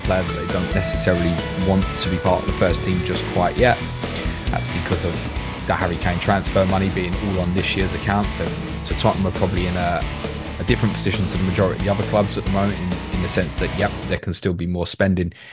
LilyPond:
<<
  \new Staff \with { instrumentName = "Lead electric guitar" } { \time 4/4 \key b \minor \tempo 4 = 135 r8 a'8 b'8 e''4. b'8 b'8 | a'8 b'8 fis'2. | r1 | r1 |
r1 | r1 | r1 | r1 | }
  \new Staff \with { instrumentName = "Distorted electric guitar" } { \clef bass \time 4/4 \key b \minor <a, e a cis' e' a'>2~ <a, e a cis' e' a'>8 <a, e a cis' e' a'>8 <a, e a cis' e' a'>4 | <d, a, d fis a d'>2~ <d, a, d fis a d'>8 <d, a, d fis a d'>8 <d, a, d fis a d'>4 | <e, b, e gis b e'>2~ <e, b, e gis b e'>8 <e, b, e gis b e'>8 <e, b, e gis b e'>4 | <b,, fis, b,>8 <b,, fis, b,>8 <b,, fis, b,>8 <b,, fis, b,>8 <b,, fis, b,>8 <b,, fis, b,>8 <b,, fis, b,>8 <b,, fis, b,>8 |
<a, e a>8 <a, e a>8 <a, e a>8 <a, e a>8 <a, e a>8 <a, e a>8 <a, e a>8 <a, e a>8 | <d, a, d>8 <d, a, d>8 <d, a, d>8 <d, a, d>8 <d, a, d>8 <d, a, d>8 <d, a, d>8 <d, a, d>8 | <a, e a>8 <a, e a>8 <a, e a>8 <a, e a>8 <a, e a>8 <a, e a>8 <a, e a>8 <a, e a>8 | <b,, fis, b,>8 <b,, fis, b,>8 <b,, fis, b,>8 <b,, fis, b,>8 <b,, fis, b,>8 <b,, fis, b,>8 <b,, fis, b,>8 <b,, fis, b,>8 | }
  \new Staff \with { instrumentName = "Distorted electric guitar" } { \clef bass \time 4/4 \key b \minor <a, e a>8 <a, e>8 <a, e a>8 <a, e>8 <a, e>8 <a, e a>8 <a, e>8 <a, e>8 | <d, a, d>8 <d, a,>8 <d, a,>8 <d, a, d>8 <d, a,>8 <d, a,>8 <d, a, d>8 <d, a,>8 | <e, b, e>8 <e, b,>8 <e, b, e>8 <e, b,>8 <e, b,>8 <e, b, e>8 <e, b,>8 <e, b,>8 | <b,, fis, b,>8 <b,, fis,>8 <b,, fis,>8 <b,, fis, b,>8 <b,, fis,>8 <b,, fis, b,>8 <b,, fis,>8 <b,, fis,>8 |
<a, e a>8 <a, e>8 <a, e>8 <a, e a>8 <a, e>8 <a, e a>8 <a, e>8 <a, e>8 | <d, a, d>8 <d, a,>8 <d, a,>8 <d, a, d>8 <d, a,>8 <d, a, d>8 <d, a,>8 <d, a,>8 | <a, e a>8 <a, e>8 <a, e>8 <a, e a>8 <a, e>8 <a, e a>8 <a, e>8 <a, e>8 | <b,, fis, b,>8 <b,, fis,>8 <b,, fis,>8 <b,, fis, b,>8 <b,, fis,>8 <b,, fis, b,>8 <b,, fis,>8 <b,, fis,>8 | }
  \new Staff \with { instrumentName = "Overdriven electric guitar" } { \clef bass \time 4/4 \key b \minor <a, e a>8 <a, e>8 <a, e a>8 <a, e>8 <a, e>8 <a, e a>8 <a, e>8 <a, e>8 | <d, a, d>8 <d, a,>8 <d, a,>8 <d, a, d>8 <d, a,>8 <d, a,>8 <d, a, d>8 <d, a,>8 | <e, b, e>8 <e, b,>8 <e, b, e>8 <e, b,>8 <e, b,>8 <e, b, e>8 <e, b,>8 <e, b,>8 | <b,, fis, b,>8 <b,, fis,>8 <b,, fis,>8 <b,, fis, b,>8 <b,, fis,>8 <b,, fis, b,>8 <b,, fis,>8 <b,, fis,>8 |
<a, e a>8 <a, e>8 <a, e>8 <a, e a>8 <a, e>8 <a, e a>8 <a, e>8 <a, e>8 | <d, a, d>8 <d, a,>8 <d, a,>8 <d, a, d>8 <d, a,>8 <d, a, d>8 <d, a,>8 <d, a,>8 | <a, e a>8 <a, e>8 <a, e>8 <a, e a>8 <a, e>8 <a, e a>8 <a, e>8 <a, e>8 | <b,, fis, b,>8 <b,, fis,>8 <b,, fis,>8 <b,, fis, b,>8 <b,, fis,>8 <b,, fis, b,>8 <b,, fis,>8 <b,, fis,>8 | }
  \new Staff \with { instrumentName = "Fingered electric bass" } { \clef bass \time 4/4 \key b \minor cis,,8 cis,,8 cis,,8 cis,,8 gis,,8 cis,,8 cis,,8 cis,,8 | d,,8 d,,8 d,,8 d,,8 d,,8 d,,8 a,,8 fis,,8 | e,,8 e,,8 e,,8 e,,8 b,,8 e,,8 e,,8 ais,,8 | b,,,8 b,,,8 b,,,8 b,,,8 b,,,8 b,,,8 b,,,8 b,,,8 |
cis,,8 cis,,8 cis,,8 cis,,8 cis,,8 cis,,8 cis,,8 cis,,8 | d,,8 d,,8 d,,8 d,,8 d,,8 d,,8 d,,8 d,,8 | a,,8 a,,8 a,,8 a,,8 a,,8 a,,8 a,,8 ais,,8 | b,,,8 b,,,8 b,,,8 b,,,8 b,,,8 b,,,8 b,,,8 c,,8 | }
  \new DrumStaff \with { instrumentName = "Drums" } \drummode { \time 4/4 <cymc bd>8 cymc8 <cymc sn>8 <cymc bd>8 <cymc bd>8 cymc8 <cymc sn>8 cymc8 | <cymc bd>8 cymc8 <cymc sn>8 <cymc bd>8 <cymc bd>8 cymc8 <cymc sn>8 cymc8 | <cymc bd>8 cymc8 <cymc sn>8 <cymc bd>8 <cymc bd>8 cymc8 <cymc sn>8 sn16 tomfh16 | <bd cymr>8 cymr8 <cymr sn>8 <bd cymr>8 cymr8 <bd cymr>8 <cymr sn>8 cymr8 |
<bd cymr>8 cymr8 <cymr sn>8 <bd cymr>8 cymr8 <bd cymr>8 <cymr sn>8 cymr8 | <cymc bd>8 cymr8 <cymr sn>8 <bd cymr>8 cymr8 <bd cymr>8 <cymr sn>8 cymr8 | <bd cymr>8 cymr8 <cymr sn>8 <bd cymr>8 cymr8 <bd cymr>8 <cymr sn>8 cymr8 | <cymc bd>8 cymr8 <cymr sn>8 <bd cymr>8 cymr8 <bd cymr>8 <cymr sn>8 cymr8 | }
>>